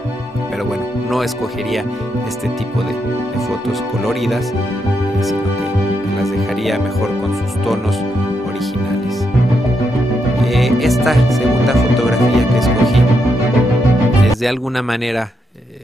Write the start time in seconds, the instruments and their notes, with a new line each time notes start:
Already playing: analog synth pad A3 B3 F#4 D5, felt piano E5
0.04 cello section B2, analog synth bass B2, synth arpeggio sound D4, viola section D4 F#4, violin section B4 A5
0.19 analog synth bass B2
0.34 cello section B2, analog synth bass B2, synth arpeggio sound B3, viola section D4 F#4, violin section B4 A5
0.50 analog synth bass B3, synth arpeggio sound F#4
0.64 cello section B2, analog synth bass B2, viola section D4 F#4, synth arpeggio sound A4, violin section B4 A5
0.80 analog synth bass B3, synth arpeggio sound F#4
0.95 cello section B2, analog synth bass B2, synth arpeggio sound B3, viola section D4 F#4, violin section B4 A5
1.09 analog synth bass B3
1.24 cello section B2, analog synth bass B3, viola section D4 F#4, synth arpeggio sound F#4, violin section B4 A5
1.39 analog synth bass B3, synth arpeggio sound F#4
1.54 cello section B2, analog synth bass B2, synth arpeggio sound B3, viola section D4 F#4, violin section B4 A5
1.70 analog synth bass B3, synth arpeggio sound F#4
1.84 cello section B2, analog synth bass B3, viola section D4 F#4, violin section B4 A5
2.00 analog synth bass B2, synth arpeggio sound A4
2.14 cello section B2, analog synth bass B2, synth arpeggio sound B3, viola section D4 F#4, violin section B4 A5
2.30 analog synth bass B3
2.44 analog synth bass B2, cello section B2, synth arpeggio sound D4, viola section D4 F#4, violin section B4 A5
2.59 analog synth bass B2
2.74 analog synth bass B2, cello section B2, synth arpeggio sound B3, viola section D4 F#4, violin section B4 A5
2.89 analog synth bass B3, synth arpeggio sound F#4
3.04 cello section B2, analog synth bass B2, viola section D4 F#4, synth arpeggio sound A4, violin section B4 A5
3.19 analog synth bass B3, synth arpeggio sound F#4
3.34 analog synth bass B2, cello section B2, synth arpeggio sound B3, viola section D4 F#4, violin section B4 A5
3.50 analog synth bass B3
3.64 cello section B2, analog synth bass B3, viola section D4 F#4, synth arpeggio sound F#4, violin section B4 A5
3.79 analog synth bass B3, synth arpeggio sound F#4
3.94 cello section B2, analog synth bass B2, synth arpeggio sound B3, viola section D4 F#4, violin section B4 A5
4.08 analog synth bass B3, synth arpeggio sound F#4
4.24 cello section B2, analog synth bass B3, viola section D4 F#4, violin section B4 A5
4.39 analog synth bass B2, synth arpeggio sound A4
4.53 cello section G2, analog synth bass G2, synth arpeggio sound G3, analog synth pad G3 B3 D4 G4, viola section D4 G4, violin section B4 G5
4.70 analog synth bass G3
4.84 cello section G2, analog synth bass G2, synth arpeggio sound B3, viola section D4 G4, felt piano G4 G5, violin section B4 G5
5.00 analog synth bass G2
5.14 cello section G2, analog synth bass G2, synth arpeggio sound G3, viola section D4 G4, violin section B4 G5
5.29 analog synth bass G3, synth arpeggio sound D4
5.44 cello section G2, analog synth bass G2, viola section D4 G4, synth arpeggio sound G4, violin section B4 G5
5.58 analog synth bass G3, synth arpeggio sound D4
5.74 cello section G2, analog synth bass G2, synth arpeggio sound G3, viola section D4 G4, violin section B4 G5
5.90 analog synth bass G3
6.04 cello section G2, analog synth bass G3, synth arpeggio sound D4, viola section D4 G4, violin section B4 G5
6.19 analog synth bass G3, synth arpeggio sound D4
6.35 cello section G2, analog synth bass G2, synth arpeggio sound G3, viola section D4 G4, violin section B4 G5
6.50 analog synth bass G3, synth arpeggio sound D4
6.64 cello section G2, analog synth bass G3, viola section D4 G4, felt piano D4 D5, violin section B4 G5
6.80 analog synth bass G2, synth arpeggio sound G4
6.94 cello section G2, analog synth bass G2, synth arpeggio sound G3, viola section D4 G4, violin section B4 G5, felt piano C#5
7.10 analog synth bass G3
7.24 cello section G2, analog synth bass G2, synth arpeggio sound B3, viola section D4 G4, violin section B4 G5
7.41 analog synth bass G2
7.54 cello section G2, analog synth bass G2, synth arpeggio sound G3, viola section D4 G4, violin section B4 G5
7.70 analog synth bass G3, synth arpeggio sound D4
7.84 cello section G2, analog synth bass G2, viola section D4 G4, synth arpeggio sound G4, violin section B4 G5
8.00 analog synth bass G3, synth arpeggio sound D4
8.14 cello section G2, analog synth bass G2, synth arpeggio sound G3, viola section D4 G4, violin section B4 G5
8.30 analog synth bass G3
8.44 cello section G2, analog synth bass G3, viola section D4 G4, synth arpeggio sound D4, violin section B4 G5
8.60 analog synth bass G3, synth arpeggio sound D4
8.73 cello section G2, analog synth bass G2, synth arpeggio sound G3, viola section D4 G4, violin section B4 G5
8.90 analog synth bass G3, synth arpeggio sound D4
9.03 cello section G2, analog synth bass G3, viola section D4 G4, violin section B4 G5
9.20 analog synth bass G2, synth arpeggio sound G4
9.34 double bass section B1, cello section B2, analog synth bass B2, french horn section A3 D4, viola section A3, analog synth pad A3 B3 F#4 D5, synth arpeggio sound B3, violin section F#4 D5
9.50 cello section B2, analog synth bass B2, viola section A3, violin section D4, synth arpeggio sound D4
9.63 double bass section B1, cello section B2, analog synth bass B2, viola section A3, violin section B3, synth arpeggio sound A4, felt piano D5
9.78 analog synth bass B2, cello section B2, viola section A3, synth arpeggio sound B3, violin section F#4
9.93 double bass section B1, cello section B2, viola section A3, analog synth bass B3, violin section D4, synth arpeggio sound F#4
10.08 cello section B2, analog synth bass B2, viola section A3, violin section B3, synth arpeggio sound D4
10.23 double bass section B1, cello section B2, analog synth bass B2, viola section A3, synth arpeggio sound B3, violin section F#4
10.37 cello section B2, analog synth bass B2, viola section A3, violin section D4, synth arpeggio sound D4
10.53 double bass section B1, cello section B2, analog synth bass B2, viola section A3, synth arpeggio sound B3, violin section F#4
10.68 cello section B2, viola section A3, analog synth bass B3, violin section D4, synth arpeggio sound F#4
10.83 double bass section B1, cello section B2, viola section A3, violin section B3, analog synth bass B3, synth arpeggio sound F#4
10.98 cello section B2, analog synth bass B2, viola section A3, synth arpeggio sound B3, violin section F#4
11.14 double bass section B1, cello section B2, analog synth bass B2, viola section A3, violin section D4, synth arpeggio sound A4
11.29 cello section B2, analog synth bass B2, viola section A3, violin section B3, synth arpeggio sound D4
11.43 double bass section B1, cello section B2, analog synth bass B2, viola section A3, synth arpeggio sound B3, violin section F#4
11.59 cello section B2, analog synth bass B2, viola section A3, synth arpeggio sound D4, violin section D4
11.73 double bass section B1, cello section B2, analog synth bass B2, viola section A3, synth arpeggio sound B3, violin section F#4
11.89 analog synth bass B2, cello section B2, viola section A3, synth arpeggio sound D4, violin section D4
12.04 double bass section B1, analog synth bass B2, cello section B2, viola section A3, violin section B3, synth arpeggio sound A4
12.18 cello section B2, analog synth bass B2, viola section A3, synth arpeggio sound B3, violin section F#4
12.34 double bass section B1, cello section B2, viola section A3, analog synth bass B3, violin section D4, synth arpeggio sound F#4
12.48 cello section B2, analog synth bass B2, viola section A3, violin section B3, synth arpeggio sound D4
12.62 double bass section B1, cello section B2, analog synth bass B2, viola section A3, synth arpeggio sound B3, violin section F#4
12.78 cello section B2, analog synth bass B2, viola section A3, violin section D4, synth arpeggio sound D4
12.93 double bass section B1, cello section B2, analog synth bass B2, viola section A3, synth arpeggio sound B3, violin section F#4
13.08 cello section B2, viola section A3, analog synth bass B3, violin section D4, synth arpeggio sound F#4
13.24 double bass section B1, cello section B2, viola section A3, violin section B3, analog synth bass B3, synth arpeggio sound F#4
13.39 cello section B2, analog synth bass B2, viola section A3, synth arpeggio sound B3, violin section F#4
13.53 double bass section B1, cello section B2, analog synth bass B2, viola section A3, violin section D4, synth arpeggio sound A4, felt piano B4
13.69 cello section B2, analog synth bass B2, viola section A3, violin section B3, synth arpeggio sound D4
13.84 double bass section B1, cello section B2, analog synth bass B2, viola section A3, synth arpeggio sound B3, violin section F#4
13.99 cello section B2, analog synth bass B2, viola section A3, violin section D4, synth arpeggio sound D4
14.13 double bass section G1, analog synth bass G2, cello section G2, synth arpeggio sound G3, analog synth pad G3 B3 G4 D5, french horn section B3 D4, viola section B3, violin section G4 D5
14.30 analog synth bass G2, cello section G2, synth arpeggio sound B3, viola section B3, violin section D4